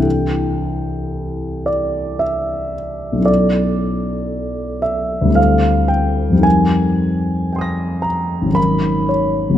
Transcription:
grand piano
Already playing: C2 E3 D4 G5
0.00 E4 A4
1.66 D5
2.19 E5
3.12 B1 F#3
3.18 C#4 E4
3.24 A4 D5
4.82 E5
5.21 D2 G3
5.27 C4 E4
5.33 A4 F5
5.88 G5
6.30 F2 G3
6.36 C4 D#4
6.41 A#4 G#5
7.53 G5 C6
7.59 D#6 A#6
8.02 A#5
8.42 G#1 F#3
8.48 C#4 D#4
8.53 A#4 B5
9.09 C#5
9.50 G1 G3

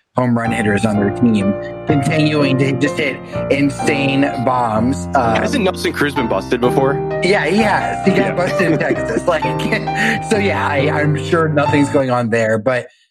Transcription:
grand piano
0.44 A#1 G5
0.94 F3 D4 F4 F5
1.40 D5
1.89 A1 F5
2.12 D#5
2.36 F3 C4 F4 D5
2.86 C5
3.33 A#1 D5
3.79 F3 A#3 D4 G5
4.26 F5
4.76 F2
5.23 F3 A#3 D4
6.16 C2 A5
6.63 D#3 G3 G4 G5
7.11 D#5
7.58 B1 G5
7.80 F5
8.04 D3 G3 G4 D#5
8.50 D5
8.95 C2 D#5
9.42 D#3 C4 G4 A5
9.87 G5
10.34 G2
10.78 D#3 C4 G4
11.66 A1 A5

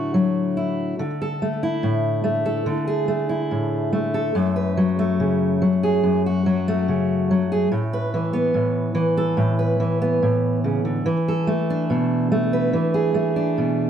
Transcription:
steel-string acoustic guitar
Already playing: A2 D3 F#3 A3 E4 F#4
0.14 F#3
0.57 E4
0.99 D3
1.22 A4
1.42 A3
1.63 E4
1.83 A2
2.24 A3
2.46 A4
2.66 D3
2.87 G#4
3.08 A3
3.29 E4
3.51 A2
3.93 A3
4.14 A4
4.35 F#2
4.56 B4
4.77 F#3
4.99 A3
5.20 C#3
5.62 F#3
5.83 G#4
6.03 F#2
6.26 F#4
6.46 F#3
6.68 A3
6.88 C#3
7.31 F#3
7.52 G#4
7.72 A2
7.93 B4
8.14 E3
8.33 B3
8.54 A2
8.95 E3
9.17 A4
9.37 A2
9.59 B4
9.80 E3
10.02 B3
10.22 A2
10.64 C#3
10.85 D3
11.06 E3
11.28 A4
11.47 A3
11.70 D4
11.90 B2
12.32 A3
12.53 B4
12.73 E3
12.94 G#4
13.14 A3
13.36 D4
13.58 B2

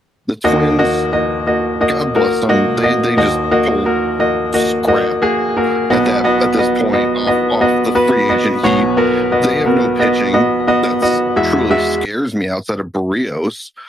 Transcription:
grand piano
0.44 D#2 D#3 A#3 F#4 D#5
0.79 A#3 F#4 D#5
1.12 A#3 F#4 D#5
1.47 A#3 F#4 D#5
1.81 A#3 F#4 D#5
2.15 A#3 F#4 A#4
2.49 A#3 F#4 D#5
2.83 A#3 F#4 D#5
3.17 D#2 D#3 A#3 F#4 D#5
3.51 A#3 F#4 D#5
3.85 A#3 F#4 A#4
4.19 A#3 F#4 D#5
4.54 A#3 F#4 D#5
4.88 A#3 F#4 D#5
5.22 A#3 F#4 G#4
5.56 A#3 F#4 A#4
5.90 B1 B2 B3 F#4 D#5
6.24 B3 F#4 D#5
6.58 B3 F#4 D#5
6.93 B3 F#4 D#5
7.27 B3 F#4 D#5
7.61 B3 F#4 D#5
7.95 B3 F#4 B4
8.29 B3 F#4 D#5
8.63 B1 B2 B3 F#4 C#5
8.97 B3 F#4 A#4
9.32 B3 F#4 D#5
9.66 B3 F#4 A#4
9.99 B3 F#4 D#5
10.33 B3 F#4 D#5
10.67 B3 F#4 D#5
11.02 B3 F#4 D#5
11.36 E2 E3 G#3 F#4 E5
11.70 G#3 F#4 E5

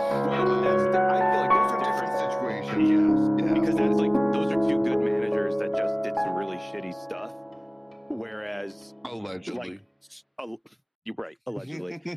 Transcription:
grand piano
Already playing: C#2 E4 C#5 E5 G#5 C#6
0.10 C#2
0.39 F#4
0.66 C#5
0.93 F#5
1.21 A5
1.50 C#6
1.82 A5
2.14 C#5
2.44 C#2
2.76 G#2
3.08 C#3
3.42 E3
3.78 G#3
4.14 C#4
4.53 E4
4.92 G#4
5.32 C#5
5.74 E5
6.17 G#5

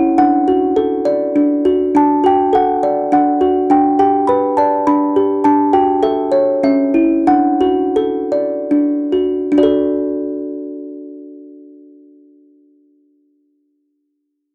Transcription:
music box
Already playing: C#4 E4 A4 C#5 F#5
0.18 D4 F#5
0.48 F#4
0.76 A4
1.05 D5
1.36 D4
1.65 F#4
1.95 D4 A5
2.24 F#4 G5
2.53 A4 F#5
2.83 D5
3.12 D4 F#5
3.41 F#4
3.70 D4 G5
3.99 G4 G5
4.27 B4 B5
4.57 D5 A5
4.87 D4 B5
5.16 G4
5.44 D4 A5
5.73 F#4 G5
6.03 A4 E5
6.32 C#5
6.63 C#4 E5
6.94 E4
7.27 D4 F#5
7.61 F#4
7.96 A4
8.32 D5
8.71 D4
9.12 F#4
9.52 D4
9.58 F#4 D5
9.63 A4

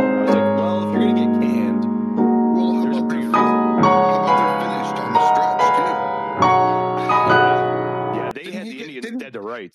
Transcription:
grand piano
Already playing: G#3 C4 D#4 G#4 C5 F5 F#5
0.28 G#2 G#4 A#4 C#5
0.93 G#3 A#3 D#4 F#4
2.17 G#3 A#3 D#4 F#4
3.34 G#3 A#3 D#4 F#4 D#5 G#5 B5 D#6
3.78 C#2 F3 C#4
3.82 D#4 G#4 C#5 F#5 A#5 C#6
4.27 B4 F5 G#5 B5
5.15 A#4 D#5 F#5 A#5
5.59 B4 F5 G#5 B5
6.37 B1 F#3 C#4
6.41 D#4 G#4 C#5 F#5 A#5 C#6
7.09 D#5 G#5 B5 D#6
7.24 B1 F#3 C#4
7.28 D#4 G#4 F#5 B5 D#6 F#6

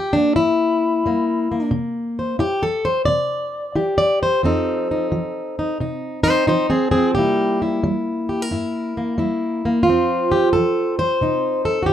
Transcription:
steel-string acoustic guitar
Already playing: G3 G4
0.13 A#3 D4
0.36 G2 E4
1.06 G3 A#3
1.52 A#3
1.71 C3
2.19 C5
2.39 E4 G4
2.63 A4
2.85 C5
3.05 C3 D5
3.75 E4 G4
3.98 D5
4.23 C5
4.43 F2 F3 C4 D#4 A4
4.91 D#4
5.12 F3
5.59 D#4
5.80 C3 D#4
6.23 C4 D#4 C5
6.47 F3 D#4 C5
6.70 C4 G#4
6.91 C4 G#4
6.96 F3
7.15 C3 G3 A#3 E4 G4
7.62 E4
7.84 G3
8.29 G4
8.42 A#4
8.51 G2 E4
8.97 A#3
9.18 G3 E4
9.65 A#3
9.83 F4
9.87 F2 F3 C4
10.32 G4
10.53 F3 A4
10.99 C5
11.21 C3 D#4
11.65 A4
11.83 F#4 G4

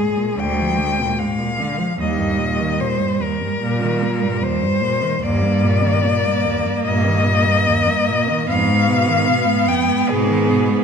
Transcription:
cello
Already playing: G#2 G#3 G#4
0.17 A#2
0.38 D2 D3 G5
0.60 F3
0.79 D3
1.00 A#2
1.19 G#2 F5
1.39 A#2
1.60 D3
1.79 F3
1.99 D#2 G3 D#5
2.19 G2
2.39 A#2
2.59 D#3
2.80 A#2 C5
3.00 G2
3.21 D#2 A#4
3.42 G2
3.62 A#2
3.82 D#3
4.03 A#2
4.23 G2
4.43 D#2 C5
4.63 G2
4.82 A#2
5.01 D#3
5.21 D#2 G2 A#3 D5
5.43 G2
5.64 A#2
5.84 D#3
6.06 A#2
6.27 G2
6.47 D#2
6.66 G2
6.85 G2 A#2 D#5
7.07 D#3
7.26 A#2
7.47 G2
7.68 D#2
7.89 G2
8.09 A#2
8.29 D#3
8.48 F2 G#2 B3 F5
8.68 G#2
8.88 B2
9.07 D#3
9.27 B2
9.46 G#2
9.67 F2 G5
9.88 G#2
10.09 G#2 B2 G#4
10.28 D#3
10.50 B2
10.69 G#2

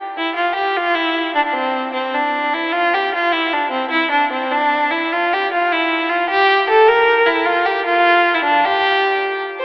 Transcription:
fiddle
0.17 E4
0.35 F4
0.55 G4
0.77 F4
0.95 E4
1.35 D4
1.45 D4
1.53 C4
1.93 C4
2.14 D4
2.54 E4
2.72 F4
2.94 G4
3.14 F4
3.33 E4
3.53 D4
3.70 C4
3.90 E4
4.10 D4
4.31 C4
4.52 D4
4.91 E4
5.13 F4
5.33 G4
5.53 F4
5.72 E4
6.09 F4
6.29 G4
6.69 A4
6.88 A#4
7.26 E4
7.45 F4
7.66 G4
7.85 F4
8.34 E4
8.44 D4
8.65 G4
9.59 C5

